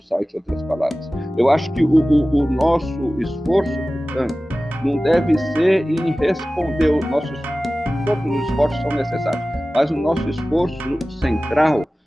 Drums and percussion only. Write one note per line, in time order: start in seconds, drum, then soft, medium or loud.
0.49 high conga soft
0.70 high conga soft
0.91 high conga medium
1.12 high conga soft
1.34 high conga soft
1.55 high conga soft
1.76 high conga medium
2.18 high conga soft
2.40 high conga soft
2.61 high conga medium
2.82 high conga soft
3.03 high conga soft
3.24 high conga soft
3.46 high conga medium
3.66 high conga medium
3.88 high conga soft
4.08 high conga soft
4.08 high timbale medium
4.29 high conga medium
4.50 high conga soft
4.50 high timbale medium
4.71 high conga soft
4.71 high timbale medium
4.93 high conga soft
5.13 high conga medium
5.13 high timbale medium
5.13 low timbale medium
5.34 high conga medium
5.55 high conga soft
5.55 high timbale medium
5.76 high conga soft
5.97 high conga medium
5.97 high timbale medium
6.18 high conga soft
6.39 high conga soft
6.39 high timbale medium
6.60 high conga soft
6.81 high conga medium
6.81 high timbale medium
7.02 high conga medium
7.02 high timbale medium
7.23 high conga soft
7.43 high conga soft
7.43 high timbale medium
7.65 high conga medium
7.86 high conga soft
7.86 high timbale medium
8.07 high conga soft
8.07 high timbale medium
8.28 high conga soft
8.49 high conga medium
8.49 high timbale medium
8.49 low timbale medium
8.70 high conga medium
8.91 high conga soft
8.91 high timbale medium
9.12 high conga soft
9.33 high conga medium
9.33 high timbale medium
9.54 high conga soft
9.75 high conga soft
9.75 high timbale medium
9.96 high conga soft
10.17 high conga medium
10.17 high timbale medium
10.17 low timbale medium
10.38 high conga medium
10.38 high timbale medium
10.59 high conga soft
10.80 high conga soft
10.80 high timbale medium
11.01 high conga medium
11.22 high conga soft
11.22 high timbale medium
11.43 high conga soft
11.43 high timbale medium
11.65 high conga soft